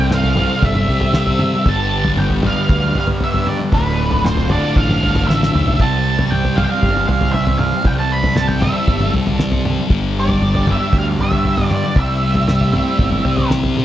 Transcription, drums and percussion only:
0.11 snare, mid tom
0.24 floor tom
0.36 floor tom, mid tom, high conga, low conga
0.62 kick, floor tom
0.74 mid tom, high conga
0.88 floor tom
1.00 floor tom, low conga
1.13 snare, floor tom
1.27 floor tom
1.39 mid tom, low conga
1.53 high conga
1.66 kick, floor tom
2.05 floor tom, high conga
2.17 mid tom
2.30 floor tom
2.43 floor tom, mid tom, high conga, low conga
2.69 kick, floor tom
2.82 high conga
2.95 floor tom
3.08 floor tom
3.20 floor tom
3.34 floor tom
3.47 mid tom, low conga
3.59 high conga
3.72 kick, floor tom
4.11 floor tom, high conga
4.25 snare, mid tom
4.37 floor tom
4.49 floor tom, mid tom, low conga
4.76 kick, floor tom
4.88 mid tom, high conga
5.03 floor tom
5.15 floor tom, low conga
5.30 snare
5.41 snare, high conga
5.54 mid tom, low conga
5.66 floor tom, high conga
5.80 kick, floor tom
6.18 floor tom, high conga
6.32 mid tom
6.45 floor tom
6.58 floor tom, mid tom, high conga, low conga
6.83 kick, floor tom
6.96 high conga
7.09 floor tom
7.21 floor tom, low conga
7.34 floor tom
7.47 floor tom
7.59 mid tom, low conga
7.72 high conga
7.85 kick, floor tom
8.23 floor tom, high conga
8.36 snare, mid tom
8.49 floor tom
8.62 floor tom, mid tom, high conga, low conga
8.88 kick, floor tom
9.00 mid tom, high conga
9.14 floor tom
9.26 floor tom, low conga
9.39 snare, floor tom
9.52 floor tom
9.65 mid tom, low conga
9.76 high conga
9.90 kick, floor tom
10.27 floor tom, high conga
10.42 mid tom
10.55 floor tom
10.67 floor tom, mid tom, high conga, low conga
10.93 kick, floor tom
11.06 high conga
11.19 floor tom
11.32 floor tom, low conga
11.45 floor tom
11.58 floor tom
11.71 mid tom
11.83 high conga
11.96 kick, floor tom
12.34 floor tom, high conga
12.48 snare, mid tom
12.61 floor tom
12.74 floor tom, mid tom
12.99 kick, floor tom
13.10 mid tom, high conga
13.25 floor tom
13.36 floor tom, low conga
13.50 snare, floor tom
13.62 floor tom, high conga
13.75 high tom, low conga

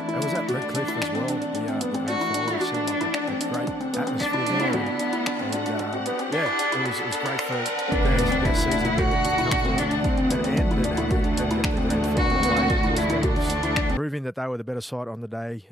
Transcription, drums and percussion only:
0.09 closed hi-hat
0.22 closed hi-hat
0.35 closed hi-hat
0.49 closed hi-hat
0.62 closed hi-hat
0.75 closed hi-hat
0.88 closed hi-hat
1.02 finger snap, closed hi-hat
1.15 closed hi-hat
1.28 closed hi-hat
1.42 closed hi-hat
1.55 closed hi-hat
1.68 closed hi-hat
1.81 closed hi-hat
1.94 closed hi-hat
2.08 closed hi-hat
2.21 closed hi-hat
2.34 closed hi-hat
2.48 closed hi-hat
2.61 closed hi-hat
2.74 closed hi-hat
2.87 closed hi-hat
3.01 closed hi-hat
3.14 finger snap, closed hi-hat
3.27 closed hi-hat
3.41 closed hi-hat
3.54 closed hi-hat
3.67 kick, closed hi-hat
3.81 closed hi-hat
3.94 closed hi-hat
4.07 closed hi-hat
4.20 kick, closed hi-hat
4.33 closed hi-hat
4.46 closed hi-hat
4.60 closed hi-hat
4.73 kick, closed hi-hat
4.86 closed hi-hat
4.99 closed hi-hat
5.13 closed hi-hat
5.26 finger snap, kick, closed hi-hat
5.39 closed hi-hat
5.53 closed hi-hat
5.66 closed hi-hat
5.79 kick, closed hi-hat
5.93 closed hi-hat
6.06 closed hi-hat
6.19 closed hi-hat
6.32 kick, closed hi-hat
6.46 closed hi-hat
6.59 closed hi-hat
6.72 closed hi-hat
6.86 kick, closed hi-hat
6.99 closed hi-hat
7.12 closed hi-hat
7.26 closed hi-hat
7.39 finger snap, kick, closed hi-hat
7.52 closed hi-hat
7.66 closed hi-hat
7.79 closed hi-hat
7.92 kick, closed hi-hat
8.05 closed hi-hat
8.19 closed hi-hat
8.32 closed hi-hat
8.45 kick, closed hi-hat
8.58 closed hi-hat
8.71 closed hi-hat
8.85 closed hi-hat
8.98 kick, closed hi-hat
9.11 closed hi-hat
9.25 closed hi-hat
9.38 closed hi-hat
9.51 finger snap, kick, closed hi-hat
9.65 closed hi-hat
9.78 closed hi-hat
9.91 closed hi-hat
10.04 kick, closed hi-hat
10.17 closed hi-hat
10.30 closed hi-hat
10.44 closed hi-hat
10.57 kick, closed hi-hat
10.71 closed hi-hat
10.84 closed hi-hat
10.97 closed hi-hat
11.11 kick, closed hi-hat
11.24 closed hi-hat
11.37 closed hi-hat
11.51 closed hi-hat
11.64 finger snap, kick, closed hi-hat
11.77 closed hi-hat
11.90 closed hi-hat
12.04 closed hi-hat
12.17 kick, closed hi-hat
12.30 closed hi-hat
12.43 closed hi-hat
12.57 closed hi-hat
12.70 kick, closed hi-hat
12.83 closed hi-hat
12.96 closed hi-hat
13.10 closed hi-hat
13.23 kick, closed hi-hat
13.36 closed hi-hat
13.50 closed hi-hat
13.63 closed hi-hat
13.76 finger snap, kick, closed hi-hat
13.90 closed hi-hat

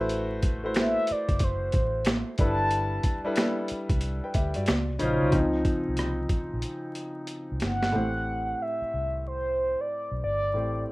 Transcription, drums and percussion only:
0.09 closed hi-hat
0.43 kick, closed hi-hat
0.74 finger snap, snare, closed hi-hat
1.07 closed hi-hat
1.29 kick, closed hi-hat
1.39 kick, closed hi-hat
1.72 kick, closed hi-hat
2.05 finger snap, snare, closed hi-hat
2.38 kick, closed hi-hat
2.71 closed hi-hat
3.03 kick, closed hi-hat
3.36 finger snap, snare, closed hi-hat
3.68 closed hi-hat
3.90 kick, closed hi-hat
4.01 closed hi-hat
4.34 kick, closed hi-hat
4.54 closed hi-hat
4.66 finger snap, snare, closed hi-hat
4.99 closed hi-hat
5.32 kick, closed hi-hat
5.65 kick, closed hi-hat
5.97 cross-stick, closed hi-hat
6.29 kick, closed hi-hat
6.62 closed hi-hat
6.95 closed hi-hat
7.27 closed hi-hat
7.60 snare, closed hi-hat
7.83 snare

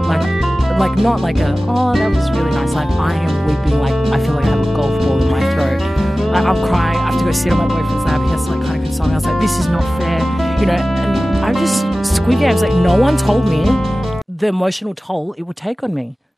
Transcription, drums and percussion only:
0.02 snare
0.20 cross-stick, snare
0.40 kick, snare
0.59 kick, snare
0.78 snare
0.97 cross-stick, snare
1.16 kick, snare
1.35 kick, cross-stick, snare
1.55 snare
1.75 snare
1.93 kick, cross-stick, snare
2.13 kick, snare
2.32 snare
2.51 cross-stick, snare
2.70 kick, snare
2.89 kick, snare
3.08 snare
3.27 cross-stick, snare
3.47 kick, snare
3.66 kick, snare
3.85 snare
4.04 cross-stick, snare
4.23 kick, snare
4.42 kick, cross-stick, snare
4.62 snare
4.81 snare
5.00 kick, cross-stick, snare
5.19 kick, snare
5.39 snare
5.58 cross-stick, snare
5.77 kick, snare
5.96 kick, snare
6.16 snare
6.35 cross-stick, snare
6.54 kick, snare
6.73 kick, snare
6.92 snare
7.11 cross-stick, snare
7.30 kick, snare
7.49 kick, cross-stick, snare
7.68 snare
7.88 snare
8.06 kick, cross-stick, snare
8.26 kick, snare
8.45 snare
8.64 cross-stick, snare
8.83 kick, snare
9.02 kick, snare
9.22 snare
9.40 cross-stick, snare
9.60 kick, snare
9.79 kick, snare
9.99 snare
10.18 cross-stick, snare
10.37 kick, snare
10.56 kick, cross-stick, snare
10.76 snare
10.95 snare
11.14 kick, cross-stick, snare
11.33 kick, snare
11.53 snare
11.71 cross-stick, snare
11.91 kick, snare
12.10 kick, snare
12.30 snare
12.49 cross-stick, snare
12.68 kick, snare
12.87 kick, snare
13.07 snare
13.25 cross-stick, snare
13.45 kick, snare
13.64 kick, cross-stick, snare
13.83 snare
14.02 snare

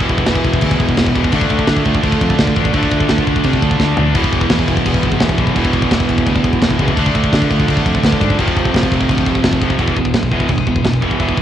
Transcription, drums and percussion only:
0.00 kick
0.09 kick, crash
0.18 kick
0.26 kick, snare, crash
0.35 kick
0.45 kick, crash
0.54 kick
0.61 kick, crash
0.71 kick
0.80 kick, crash
0.89 kick
0.97 kick, snare, crash
1.07 kick
1.16 kick, crash
1.24 kick
1.32 kick, crash
1.41 kick
1.50 kick, crash
1.59 kick
1.67 kick, snare, crash
1.77 kick
1.85 kick, crash
1.95 kick
2.03 kick, crash
2.12 kick
2.21 kick, crash
2.30 kick
2.38 kick, snare, crash
2.47 kick
2.56 kick, crash
2.65 kick
2.73 kick, crash
2.83 kick
2.91 kick, crash
3.01 kick
3.09 kick, snare, crash
3.18 kick
3.27 kick, crash
3.36 kick
3.44 kick, crash
3.53 kick
3.62 kick, crash
3.71 kick
3.80 kick, snare
3.97 floor tom
4.14 kick, crash
4.24 kick
4.32 kick, crash
4.41 kick
4.50 kick, snare, crash
4.59 kick
4.68 kick, crash
4.77 kick
4.86 kick, crash
4.94 kick
5.03 kick, crash
5.12 kick
5.20 kick, snare, crash
5.29 kick
5.38 kick, crash
5.47 kick
5.56 kick, crash
5.65 kick
5.73 kick, crash
5.82 kick
5.91 kick, snare, crash
6.00 kick
6.09 kick, crash
6.18 kick
6.27 kick, crash
6.36 kick
6.44 kick, crash
6.53 kick
6.62 kick, snare, crash
6.71 kick
6.79 kick, crash
6.88 kick
6.97 kick, crash
7.06 kick
7.15 kick, crash
7.24 kick
7.33 kick, snare, crash
7.42 kick
7.51 kick, crash
7.60 kick
7.68 kick, crash
7.77 kick
7.86 kick, crash
7.95 kick
8.04 kick, snare, crash
8.12 kick
8.21 kick, crash
8.30 kick
8.39 kick, crash
8.48 kick
8.57 kick, crash
8.65 kick
8.74 kick, snare, crash
8.83 kick
8.92 kick, crash
9.00 kick
9.09 kick, crash
9.18 kick
9.26 kick, crash
9.35 kick
9.44 kick, snare, crash
9.53 kick
9.62 kick, crash
9.70 kick
9.79 kick, china
9.88 kick
9.96 kick
10.05 kick
10.14 kick, snare, china
10.23 kick
10.31 kick
10.40 kick
10.48 kick, china
10.58 kick
10.67 kick
10.76 kick
10.85 kick, snare, china
10.94 kick
11.02 kick
11.11 kick
11.20 kick, china
11.29 kick
11.37 kick

